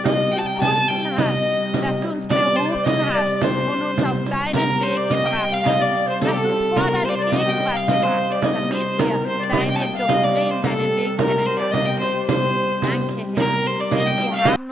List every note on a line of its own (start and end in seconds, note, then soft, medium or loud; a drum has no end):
0.00 0.67 A#4 medium
0.00 1.02 C5 medium
0.00 0.10 D5 medium
0.04 4.56 C3 medium
0.04 4.55 G3 medium
0.04 1.18 D#5 medium
0.04 0.35 D#5 medium
0.04 0.33 D#5 loud
0.04 riq medium
0.04 frame drum medium
0.32 0.40 G5 medium
0.32 0.46 G5 medium
0.32 0.54 G5 medium
0.32 riq soft
0.38 0.47 A5 medium
0.46 0.61 G5 loud
0.46 2.02 G5 medium
0.55 0.62 A#5 medium
0.61 0.93 A5 medium
0.61 2.06 A5 medium
0.61 0.90 A5 loud
0.61 riq medium
0.61 frame drum medium
0.88 1.17 G5 loud
0.88 frame drum medium
1.11 1.20 F5 medium
1.18 1.99 D#5 loud
1.18 1.73 D#5 medium
1.18 2.03 D#5 medium
1.18 riq medium
1.18 frame drum medium
1.47 riq soft
1.73 2.37 D#5 medium
1.73 riq medium
1.73 frame drum medium
2.02 frame drum medium
2.30 2.58 D5 loud
2.30 2.61 D5 medium
2.30 2.72 D5 loud
2.30 riq medium
2.30 frame drum medium
2.56 2.70 C5 medium
2.56 3.40 C5 medium
2.56 2.67 C5 medium
2.56 riq soft
2.65 2.74 D5 medium
2.71 2.88 C5 medium
2.71 2.86 D5 loud
2.71 2.92 D5 medium
2.84 3.15 D#5 loud
2.84 4.65 D#5 medium
2.84 3.16 D#5 medium
2.84 riq medium
2.84 frame drum medium
3.14 3.44 D5 loud
3.14 3.42 D5 medium
3.41 4.82 C5 medium
3.41 4.26 C5 loud
3.41 4.23 C5 medium
3.41 riq medium
3.41 frame drum loud
3.70 riq soft
3.98 riq medium
3.98 frame drum medium
4.26 riq soft
4.26 frame drum medium
4.53 8.98 C3 medium
4.53 8.98 G3 medium
4.53 6.29 A#4 medium
4.53 4.84 A#4 loud
4.53 4.84 A#4 medium
4.53 riq medium
4.53 frame drum medium
4.82 5.12 C5 medium
4.82 4.98 C5 medium
4.82 6.07 C5 medium
4.82 frame drum soft
4.96 5.13 D5 loud
4.96 5.16 D5 medium
5.10 5.65 D#5 medium
5.10 5.51 D#5 medium
5.10 5.27 D#5 loud
5.10 riq medium
5.10 frame drum medium
5.24 6.79 G5 medium
5.24 5.55 G5 loud
5.52 5.67 F5 medium
5.52 7.18 F5 medium
5.52 5.69 F5 loud
5.65 5.87 D#5 loud
5.65 5.78 D#5 medium
5.65 5.83 D#5 loud
5.65 riq medium
5.65 frame drum medium
5.78 6.08 D5 medium
5.78 7.18 D5 medium
5.78 6.08 D5 loud
5.94 frame drum soft
6.06 6.20 C5 medium
6.06 7.05 C5 medium
6.06 6.22 C5 medium
6.21 6.33 A4 medium
6.21 6.29 A4 loud
6.21 6.34 A4 medium
6.21 riq medium
6.21 frame drum medium
6.28 6.36 G4 medium
6.33 6.78 A4 medium
6.33 6.83 A4 medium
6.33 6.79 A4 loud
6.49 frame drum medium
6.76 7.06 A#4 medium
6.76 8.89 A#4 medium
6.76 7.07 A#4 loud
6.76 riq medium
6.76 frame drum medium
7.04 7.10 C5 medium
7.04 8.01 C5 medium
7.04 7.10 C5 loud
7.09 7.14 C5 medium
7.09 7.17 D5 medium
7.15 7.24 C5 medium
7.15 7.33 D5 medium
7.15 7.38 D5 medium
7.22 7.34 D5 medium
7.31 7.75 D#5 medium
7.31 7.88 D#5 medium
7.31 riq medium
7.31 frame drum medium
7.36 7.50 D#5 loud
7.46 9.01 G5 medium
7.46 7.78 G5 loud
7.60 frame drum medium
7.73 7.86 F5 medium
7.73 9.40 F5 medium
7.73 7.89 F5 medium
7.86 8.02 D#5 medium
7.86 8.36 D#5 medium
7.86 8.04 D#5 loud
7.86 riq medium
7.86 frame drum medium
8.01 8.42 C5 medium
8.01 9.26 C5 medium
8.01 8.33 C5 medium
8.30 8.50 D5 medium
8.30 8.47 D5 medium
8.42 8.71 D#5 medium
8.42 9.46 D#5 medium
8.42 8.72 D#5 loud
8.42 riq medium
8.42 frame drum medium
8.69 8.99 C5 medium
8.69 9.02 C5 medium
8.69 riq soft
8.69 frame drum medium
8.98 13.39 C3 medium
8.98 13.39 G3 medium
8.98 9.26 A#4 medium
8.98 10.71 A#4 medium
8.98 9.27 A#4 loud
8.98 riq medium
8.98 frame drum medium
9.25 9.38 C5 medium
9.25 10.50 C5 medium
9.25 9.45 C5 medium
9.25 frame drum soft
9.39 9.54 D5 medium
9.39 9.58 D5 medium
9.43 9.55 D5 medium
9.52 9.78 D#5 medium
9.52 10.08 D#5 medium
9.52 riq medium
9.52 frame drum medium
9.57 9.62 D#5 loud
9.67 9.80 G5 medium
9.67 9.77 G5 medium
9.76 9.85 G5 medium
9.76 9.84 A5 medium
9.80 11.35 G5 medium
9.80 9.96 G5 loud
9.80 frame drum medium
9.93 10.09 F5 medium
9.93 11.61 F5 medium
9.98 10.11 F5 loud
10.07 10.39 D#5 medium
10.07 10.29 D#5 medium
10.07 10.25 D#5 loud
10.07 riq medium
10.07 frame drum medium
10.23 10.30 D5 medium
10.23 10.52 D5 medium
10.30 10.37 D5 medium
10.37 11.60 D5 medium
10.37 frame drum soft
10.50 10.63 C5 medium
10.50 11.46 C5 medium
10.63 11.01 A4 medium
10.63 11.15 A4 loud
10.63 11.06 A4 medium
10.63 riq medium
10.63 frame drum medium
11.04 11.17 A4 medium
11.04 11.26 A4 medium
11.18 11.61 A#4 medium
11.18 11.47 A#4 loud
11.18 13.32 A#4 medium
11.18 riq medium
11.18 frame drum medium
11.46 11.58 C5 loud
11.46 12.00 C5 medium
11.46 frame drum soft
11.58 11.73 D5 medium
11.58 11.65 D5 medium
11.58 11.80 D5 medium
11.63 11.69 C5 medium
11.67 11.75 D5 medium
11.72 11.87 D#5 loud
11.72 12.27 D#5 medium
11.72 11.81 D#5 medium
11.72 riq medium
11.72 frame drum medium
11.80 11.88 F5 medium
11.85 12.01 D#5 medium
11.85 11.98 G5 medium
11.85 13.43 G5 medium
11.99 12.25 C5 medium
11.99 12.28 C5 medium
11.99 12.27 C5 medium
11.99 frame drum medium
12.21 13.79 D5 medium
12.26 13.05 C5 loud
12.26 14.26 C5 medium
12.26 13.07 C5 medium
12.26 riq medium
12.26 frame drum medium
12.56 frame drum soft
12.82 riq medium
12.82 frame drum medium
13.09 riq soft
13.09 frame drum medium
13.37 14.56 C3 medium
13.37 14.56 G3 medium
13.37 14.56 A#4 medium
13.37 13.68 A#4 loud
13.37 riq medium
13.37 frame drum medium
13.64 13.82 C5 loud
13.64 frame drum soft
13.80 13.97 D5 medium
13.80 13.93 D5 medium
13.91 14.45 D#5 medium
13.91 14.08 D#5 loud
13.91 riq medium
13.91 frame drum medium
14.06 14.56 G5 medium
14.06 14.33 G5 loud
14.18 frame drum medium
14.32 14.56 F5 medium
14.32 14.49 F5 loud
14.45 14.56 D#5 loud
14.45 riq medium
14.45 frame drum loud